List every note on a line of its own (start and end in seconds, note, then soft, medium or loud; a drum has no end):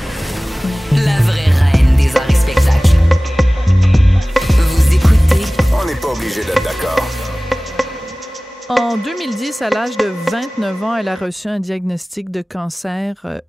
0.64 high tom medium
0.91 mid tom medium
1.06 mid tom medium
1.19 mid tom medium
1.46 floor tom loud
1.61 floor tom loud
1.74 2.04 C#2 medium
1.74 kick loud
1.74 shaker medium
2.01 shaker medium
2.16 cross-stick loud
2.16 shaker medium
2.29 kick medium
2.29 shaker medium
2.56 2.76 C#2 medium
2.56 cross-stick loud
2.56 shaker medium
2.71 shaker medium
2.84 3.14 E2 loud
2.84 kick loud
2.84 shaker medium
3.11 cross-stick medium
3.11 shaker soft
3.26 shaker medium
3.39 kick medium
3.39 cross-stick medium
3.39 shaker medium
3.67 4.16 F#2 medium
3.67 shaker medium
3.82 shaker medium
3.94 kick loud
3.94 shaker medium
4.21 shaker medium
4.36 cross-stick loud
4.36 shaker medium
4.49 kick medium
4.49 shaker medium
4.77 4.96 C#2 medium
4.77 shaker soft
4.91 shaker medium
5.04 5.34 D#2 loud
5.04 kick loud
5.04 shaker medium
5.31 cross-stick medium
5.31 shaker soft
5.46 shaker medium
5.59 kick medium
5.59 cross-stick medium
5.59 shaker medium
5.88 shaker medium
6.02 shaker medium
6.14 shaker medium
6.42 shaker medium
6.56 cross-stick loud
6.56 shaker medium
6.70 shaker medium
6.97 cross-stick loud
6.97 shaker soft
7.11 shaker medium
7.25 shaker medium
7.52 cross-stick medium
7.52 shaker soft
7.66 shaker medium
7.79 cross-stick medium
7.79 shaker medium
8.08 shaker medium
8.22 shaker medium
8.35 shaker medium
8.62 shaker soft
8.77 cross-stick loud
8.77 shaker medium
8.90 shaker medium
9.17 shaker soft
9.31 shaker medium
9.45 shaker medium
9.72 cross-stick medium
9.72 shaker soft
9.86 shaker medium
9.99 cross-stick medium
9.99 shaker medium
10.27 cross-stick medium
10.27 shaker medium
10.42 shaker medium